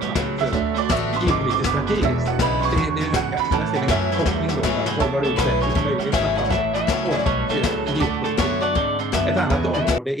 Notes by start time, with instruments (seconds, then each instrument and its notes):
Already playing: steel-string acoustic guitar B2, honky-tonk piano C#5
0.01 clean electric guitar A2 G3, muted upright bass stroke, snare
0.15 upright bass C#2, clean electric guitar A2 F#3, steel-string acoustic guitar C#3, kick, snare, hi-hat pedal
0.38 clean electric guitar A2 F#3, honky-tonk piano E5, snare
0.46 snare
0.52 upright bass D2, clean electric guitar D3 A3, steel-string acoustic guitar D3, honky-tonk piano F#3 A3 D4, kick, snare
0.74 clean electric guitar D3 A3, honky-tonk piano D5, snare
0.89 upright bass A1, steel-string acoustic guitar D3 A3 D4 F#4, clean electric guitar D3 B3, honky-tonk piano E5, kick, snare, hi-hat pedal
1.13 clean electric guitar D3 B3, steel-string acoustic guitar D4 F#4, honky-tonk piano C6, snare
1.20 snare
1.27 upright bass G#1, steel-string acoustic guitar G#2, clean electric guitar D3 C4, honky-tonk piano D6, kick, snare
1.49 clean electric guitar D3 C4, honky-tonk piano C#6, snare
1.53 honky-tonk piano D6
1.64 upright bass F#1, steel-string acoustic guitar F#2, clean electric guitar D3 B3, kick, snare, hi-hat pedal
1.87 clean electric guitar D3 B3, snare
1.94 snare
2.01 upright bass E1, clean electric guitar E2 B2, steel-string acoustic guitar E2, honky-tonk piano F#3 G#3 D4 E5, kick, snare
2.25 clean electric guitar E2 B2, honky-tonk piano F#5, snare
2.39 upright bass B1, clean electric guitar E2 C#3, steel-string acoustic guitar D3 G#3 B3 E4, honky-tonk piano B5, kick, snare, hi-hat pedal
2.60 clean electric guitar E2 C#3, steel-string acoustic guitar E4, honky-tonk piano C6, snare
2.65 steel-string acoustic guitar B3, honky-tonk piano C#6
2.69 snare
2.76 upright bass E2, clean electric guitar E2 D3, steel-string acoustic guitar F#2, kick, snare
3.00 clean electric guitar E2 D3, snare
3.14 clean electric guitar E2 C#3, upright bass G#2, steel-string acoustic guitar G#2, honky-tonk piano F#5, kick, snare, hi-hat pedal
3.37 clean electric guitar E2 C#3, honky-tonk piano B5, muted upright bass stroke, snare
3.44 snare
3.51 upright bass A2, clean electric guitar A2 E3, steel-string acoustic guitar A2, honky-tonk piano E3 C#4 A4 A5, kick, snare
3.74 clean electric guitar A2 E3, honky-tonk piano F#5, snare
3.88 upright bass F#2, clean electric guitar A2 F#3, steel-string acoustic guitar E3 A3 C#4 E4, honky-tonk piano E5, kick, snare, hi-hat pedal
4.11 clean electric guitar A2 F#3, steel-string acoustic guitar C#4 E4, snare
4.18 snare
4.26 upright bass E2, steel-string acoustic guitar E2, clean electric guitar A2 G3, kick, snare
4.48 clean electric guitar A2 G3, snare
4.63 upright bass G#2, clean electric guitar A2 F#3, steel-string acoustic guitar E3 A3 C#4 E4, kick, snare, hi-hat pedal
4.86 clean electric guitar A2 F#3, steel-string acoustic guitar C#4 E4, snare
5.00 upright bass C#2, steel-string acoustic guitar A2, clean electric guitar A2 E3, honky-tonk piano C#5 E5 A5, kick, snare
5.23 clean electric guitar A2 E3 A4, honky-tonk piano C#5 E5 F#5, snare
5.36 upright bass B1, clean electric guitar A2 F#3 B4, steel-string acoustic guitar E3 A3 C#4 E4, honky-tonk piano C#5 E5 A5, kick, snare, hi-hat pedal
5.60 clean electric guitar A2 F#3 C#5, steel-string acoustic guitar C#4 E4, honky-tonk piano C#5 E5 G#5, snare
5.69 snare
5.75 upright bass A1, steel-string acoustic guitar E2, clean electric guitar A2 G3, honky-tonk piano C#5 E5 A5, kick, snare
5.98 clean electric guitar A2 G3, honky-tonk piano C#5 E5 F#5, muted upright bass stroke, snare
6.12 upright bass G#1, clean electric guitar A2 F#3 E5, steel-string acoustic guitar E3 A3 C#4 E4, honky-tonk piano C#5 E5 G#5, kick, snare, hi-hat pedal
6.35 clean electric guitar A2 F#3 F#5, steel-string acoustic guitar C#4 E4, honky-tonk piano C#5 E5 A5, snare
6.44 snare
6.49 upright bass A1, clean electric guitar A2 E3 E5, steel-string acoustic guitar A2, honky-tonk piano C#5 E5 A5, kick, snare
6.72 clean electric guitar A2 E3 E5, honky-tonk piano C#5 E5 A5, snare
6.87 upright bass C#2, clean electric guitar A2 F#3, steel-string acoustic guitar E3 A3 C#4 E4, honky-tonk piano C#5 E5 A5, kick, snare, hi-hat pedal
7.10 clean electric guitar A2 F#3, steel-string acoustic guitar C#4 E4, honky-tonk piano C#5 E5 G#5, snare
7.19 snare
7.24 upright bass B1, clean electric guitar A2 G3 C#5, steel-string acoustic guitar B2, honky-tonk piano C#5 E5 A5, kick, snare
7.47 clean electric guitar A2 G3 A4, honky-tonk piano C#5 E5 A5, muted upright bass stroke, snare
7.62 upright bass C#2, clean electric guitar A2 F#3, steel-string acoustic guitar C#3, honky-tonk piano C#5 E5 A5, kick, snare, hi-hat pedal
7.86 clean electric guitar A2 F#3, honky-tonk piano C#5 E5 A5, snare
7.94 snare
8.00 upright bass D2, steel-string acoustic guitar D3, clean electric guitar D3 A3, honky-tonk piano D5 F#5 A5, kick, snare
8.24 clean electric guitar D3 A3 A4, honky-tonk piano D5 F#5 A5, snare
8.37 upright bass F#2, steel-string acoustic guitar D3 A3 D4 F#4, clean electric guitar D3 B3 C#5, honky-tonk piano D5 F#5 A5, kick, snare, hi-hat pedal
8.60 clean electric guitar D3 B3 D5, steel-string acoustic guitar D4 F#4, honky-tonk piano D5 F#5 A5, snare
8.75 steel-string acoustic guitar G#2, upright bass G#2, clean electric guitar D3 C4, honky-tonk piano D5 F#5 A5, kick, snare
8.99 clean electric guitar D3 C4, honky-tonk piano D5 F#5 A5, snare
9.12 steel-string acoustic guitar F#2, upright bass F#2, clean electric guitar D3 B3 E5, honky-tonk piano D5 F#5 A5, kick, snare, hi-hat pedal
9.36 clean electric guitar D3 B3 F#5, honky-tonk piano D5 F#5 A5, snare
9.50 steel-string acoustic guitar E2, upright bass E2, clean electric guitar E2 B2 E5, honky-tonk piano B4 E5 G#5, kick, snare
9.73 clean electric guitar E2 B2 E5, honky-tonk piano B4 E5 G#5, snare
9.87 upright bass D2, clean electric guitar E2 C#3, steel-string acoustic guitar D3 G#3 B3 E4, honky-tonk piano B4 E5 G#5, kick, snare, hi-hat pedal